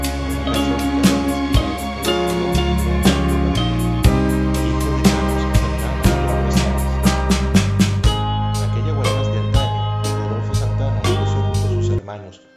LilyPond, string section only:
\new Staff \with { instrumentName = "String section" } { \time 4/4 \key aes \major \tempo 4 = 60 << { des'''1 | c'''2 bes''2 | c'''2 bes''2 | } \\ { <aes des'' f''>1 | <g' c'' ees''>1 | <aes c'' ees''>1 | } >> }